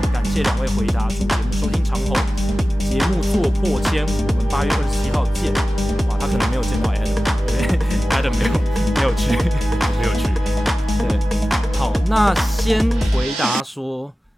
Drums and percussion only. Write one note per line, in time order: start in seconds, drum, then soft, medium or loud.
0.03 kick loud
0.03 closed hi-hat medium
0.15 closed hi-hat medium
0.24 closed hi-hat medium
0.24 open hi-hat loud
0.36 snare soft
0.36 closed hi-hat medium
0.46 kick loud
0.46 snare loud
0.46 clap loud
0.46 closed hi-hat loud
0.46 closed hi-hat medium
0.57 closed hi-hat medium
0.67 closed hi-hat medium
0.67 open hi-hat medium
0.78 closed hi-hat medium
0.88 kick loud
0.88 closed hi-hat loud
0.88 closed hi-hat medium
1.00 closed hi-hat medium
1.10 closed hi-hat medium
1.10 open hi-hat loud
1.21 closed hi-hat medium
1.31 kick loud
1.31 snare loud
1.31 clap loud
1.31 closed hi-hat loud
1.31 closed hi-hat medium
1.42 closed hi-hat medium
1.52 open hi-hat medium
1.64 closed hi-hat medium
1.73 kick loud
1.73 closed hi-hat medium
1.73 closed hi-hat loud
1.85 closed hi-hat medium
1.95 closed hi-hat medium
1.95 open hi-hat loud
2.06 closed hi-hat medium
2.16 kick loud
2.16 snare loud
2.16 clap loud
2.16 closed hi-hat loud
2.16 closed hi-hat medium
2.27 snare medium
2.27 closed hi-hat medium
2.37 closed hi-hat medium
2.37 open hi-hat loud
2.49 snare soft
2.49 closed hi-hat medium
2.59 kick loud
2.59 closed hi-hat medium
2.70 closed hi-hat medium
2.80 closed hi-hat medium
2.80 open hi-hat loud
2.91 closed hi-hat medium
2.91 closed hi-hat soft
3.01 kick loud
3.01 snare loud
3.01 clap loud
3.01 closed hi-hat medium
3.01 closed hi-hat loud
3.13 closed hi-hat medium
3.23 snare soft
3.23 closed hi-hat medium
3.23 open hi-hat medium
3.33 snare medium
3.33 closed hi-hat medium
3.44 kick loud
3.44 closed hi-hat medium
3.55 closed hi-hat medium
3.65 closed hi-hat medium
3.65 open hi-hat loud
3.76 snare soft
3.76 closed hi-hat medium
3.86 kick loud
3.86 snare loud
3.86 clap loud
3.86 closed hi-hat medium
3.98 closed hi-hat medium
4.08 closed hi-hat medium
4.08 open hi-hat loud
4.19 closed hi-hat medium
4.29 kick loud
4.29 closed hi-hat medium
4.40 closed hi-hat medium
4.50 closed hi-hat medium
4.50 open hi-hat loud
4.61 closed hi-hat medium
4.71 kick loud
4.71 snare loud
4.71 clap loud
4.71 closed hi-hat medium
4.83 closed hi-hat medium
4.93 open hi-hat loud
4.93 open hi-hat medium
5.04 closed hi-hat medium
5.14 kick loud
5.14 closed hi-hat medium
5.25 closed hi-hat medium
5.35 closed hi-hat medium
5.35 open hi-hat loud
5.47 closed hi-hat medium
5.56 kick loud
5.56 snare loud
5.56 clap loud
5.56 closed hi-hat medium
5.68 snare soft
5.68 closed hi-hat soft
5.78 closed hi-hat medium
5.78 open hi-hat loud
5.89 snare soft
5.89 closed hi-hat medium
5.99 kick loud
5.99 closed hi-hat medium
6.10 closed hi-hat medium
6.20 closed hi-hat medium
6.20 open hi-hat loud
6.32 closed hi-hat soft
6.42 kick loud
6.42 snare loud
6.42 clap loud
6.42 closed hi-hat medium
6.53 closed hi-hat medium
6.63 snare soft
6.63 closed hi-hat medium
6.63 open hi-hat medium
6.74 snare medium
6.74 closed hi-hat medium
6.84 kick loud
6.84 cross-stick medium
6.84 closed hi-hat medium
6.96 closed hi-hat medium
7.05 closed hi-hat medium
7.05 open hi-hat loud
7.16 cross-stick medium
7.16 snare soft
7.16 closed hi-hat medium
7.26 kick loud
7.26 snare loud
7.26 clap loud
7.26 closed hi-hat medium
7.38 closed hi-hat soft
7.48 cross-stick medium
7.48 closed hi-hat medium
7.48 open hi-hat loud
7.59 closed hi-hat medium
7.69 kick loud
7.69 closed hi-hat medium
7.81 cross-stick medium
7.81 closed hi-hat soft
7.90 closed hi-hat medium
7.90 open hi-hat loud
8.02 closed hi-hat soft
8.12 kick loud
8.12 cross-stick medium
8.12 snare loud
8.12 clap loud
8.12 closed hi-hat medium
8.23 closed hi-hat soft
8.33 open hi-hat medium
8.45 cross-stick medium
8.45 closed hi-hat medium
8.55 kick loud
8.55 closed hi-hat medium
8.66 closed hi-hat soft
8.76 cross-stick medium
8.76 closed hi-hat medium
8.76 open hi-hat loud
8.87 closed hi-hat medium
8.97 kick loud
8.97 snare loud
8.97 clap loud
8.97 closed hi-hat medium
9.08 cross-stick medium
9.08 snare medium
9.08 closed hi-hat soft
9.18 closed hi-hat medium
9.18 open hi-hat medium
9.29 snare soft
9.29 closed hi-hat soft
9.39 kick loud
9.39 cross-stick medium
9.39 closed hi-hat medium
9.51 closed hi-hat medium
9.61 closed hi-hat medium
9.61 open hi-hat loud
9.72 cross-stick medium
9.72 closed hi-hat soft
9.82 kick loud
9.82 snare loud
9.82 clap loud
9.82 closed hi-hat medium
9.82 closed hi-hat loud
9.93 closed hi-hat medium
10.03 cross-stick medium
10.03 snare soft
10.03 closed hi-hat medium
10.03 open hi-hat medium
10.14 snare medium
10.14 closed hi-hat medium
10.25 kick loud
10.25 closed hi-hat medium
10.36 cross-stick medium
10.36 closed hi-hat medium
10.46 closed hi-hat medium
10.46 open hi-hat medium
10.57 snare soft
10.57 closed hi-hat medium
10.67 kick loud
10.67 cross-stick medium
10.67 snare loud
10.67 clap loud
10.67 closed hi-hat medium
10.78 closed hi-hat medium
10.88 closed hi-hat medium
10.88 open hi-hat medium
11.00 cross-stick medium
11.00 closed hi-hat medium
11.10 kick loud
11.10 closed hi-hat medium
11.21 closed hi-hat medium
11.31 cross-stick medium
11.31 closed hi-hat medium
11.31 open hi-hat loud
11.42 closed hi-hat medium
11.52 kick loud
11.52 snare loud
11.52 clap loud
11.52 closed hi-hat medium
11.63 cross-stick medium
11.63 closed hi-hat medium
11.73 snare loud
11.73 closed hi-hat medium
11.73 open hi-hat medium
11.85 closed hi-hat medium
11.95 kick loud
11.95 cross-stick medium
11.95 closed hi-hat medium
12.06 closed hi-hat medium
12.16 closed hi-hat medium
12.16 open hi-hat loud
12.27 cross-stick medium
12.27 closed hi-hat medium
12.37 kick loud
12.37 snare loud
12.37 clap loud
12.37 closed hi-hat medium
12.37 closed hi-hat loud
12.49 snare medium
12.49 closed hi-hat medium
12.59 cross-stick medium
12.59 closed hi-hat medium
12.59 open hi-hat medium
12.70 snare soft
12.70 closed hi-hat medium
12.80 kick loud
12.80 closed hi-hat medium
12.91 cross-stick medium
12.91 closed hi-hat medium
13.01 kick medium
13.01 closed hi-hat medium
13.01 open hi-hat loud
13.12 closed hi-hat soft
13.44 snare medium
13.55 snare medium